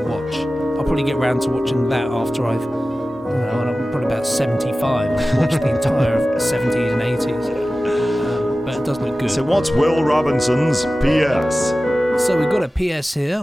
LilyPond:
<<
  \new Staff \with { instrumentName = "Clarinet" } { \time 4/4 \key dis \phrygian \tempo 4 = 76 ais'4 gis'8 g'2 r8 | b'4 cis''4 dis''4 cis''4 | b'4 ais'8 gis'2 r8 | \key b \major ais'4 b'4 cis''4 b'4 | }
  \new Staff \with { instrumentName = "Grand piano" } { \time 4/4 \key dis \phrygian \tuplet 3/2 { dis,8 <cis' dis' ais'>8 <cis' dis' ais'>8 <cis' dis' ais'>8 <cis' dis' ais'>8 <cis' dis' ais'>8 ais,8 <cis' dis' ais'>8 <cis' dis' ais'>8 <cis' dis' ais'>8 <cis' dis' ais'>8 <cis' dis' ais'>8 } | \tuplet 3/2 { gis,,8 <b dis' gis'>8 <b dis' gis'>8 <b dis' gis'>8 <b dis' gis'>8 <b dis' gis'>8 dis,8 <b dis' gis'>8 <b dis' gis'>8 <b dis' gis'>8 <b dis' gis'>8 <b dis' gis'>8 } | \tuplet 3/2 { b,,8 <b dis' gis'>8 <b dis' gis'>8 <b dis' gis'>8 <b dis' gis'>8 <b dis' gis'>8 b,,8 <b dis' gis'>8 <b dis' gis'>8 <b dis' gis'>8 <b dis' gis'>8 <b dis' gis'>8 } | \key b \major \tuplet 3/2 { dis,8 <b dis' fis'>8 <b dis' fis'>8 <b dis' fis'>8 <b dis' fis'>8 <b dis' fis'>8 dis,8 <b fis' a'>8 <b fis' a'>8 <b fis' a'>8 <b fis' a'>8 <b fis' a'>8 } | }
>>